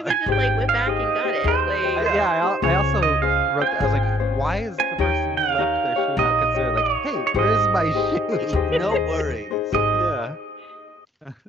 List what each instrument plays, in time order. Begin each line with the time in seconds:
0.10 pedal steel guitar G#5
0.26 upright bass G#1, ukulele D#4 G4 G#4 C5
0.32 pedal steel guitar G5
0.69 pedal steel guitar F5
0.86 ukulele D#4 G4 G#4 C5, pedal steel guitar D#5
1.23 ukulele D#4 G4 C5
1.44 upright bass D#2, ukulele D#4 G4 G#4 C5, pedal steel guitar C5
1.83 ukulele D#4 G4 C5
2.06 pedal steel guitar C5
2.42 ukulele D#4 G4 C5
2.62 upright bass C#2, ukulele C#4 F4 G#4 C5, pedal steel guitar C#5
3.03 pedal steel guitar D#5
3.22 ukulele C#4 F4 G#4 C5, pedal steel guitar F5
3.60 ukulele C#4 F4 C5, pedal steel guitar G#5
3.80 upright bass G#1, ukulele C#4 F4 G#4 C5
4.01 pedal steel guitar G5
4.20 ukulele C#4 F4 C5
4.78 ukulele C#4 F4 C5, pedal steel guitar G#5
4.98 upright bass D#2, ukulele D#4 G4 A#4 C#5, pedal steel guitar G5
5.37 pedal steel guitar F5
5.58 ukulele D#4 G4 A#4 C#5
5.96 ukulele D#4 G4 C#5
6.17 upright bass A#1, ukulele D#4 G4 A#4 C#5, pedal steel guitar D#5
6.54 ukulele D#4 G4 C#5
6.77 pedal steel guitar D5
6.94 pedal steel guitar C#5
7.13 ukulele D#4 G4 C#5
7.27 pedal steel guitar C#5
7.34 upright bass G#1, ukulele D#4 G4 G#4 C5
7.39 pedal steel guitar D#5
7.94 ukulele D#4 G4 G#4 C5
8.32 ukulele D#4 G#4 C5
8.53 upright bass D#2, ukulele D#4 G4 G#4 C5
8.91 ukulele D#4 G#4 C5
9.51 ukulele D#4 G#4 C5
9.72 upright bass G#1, ukulele D#4 G4 G#4 C5, pedal steel guitar D#5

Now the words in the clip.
even just like went back and got it. Like I- Yeah. yeah, I, I also wrote. I was like, why is the person who left their shoe not concerned? Like, hey, where's my shoe? Like, no worries. yeah.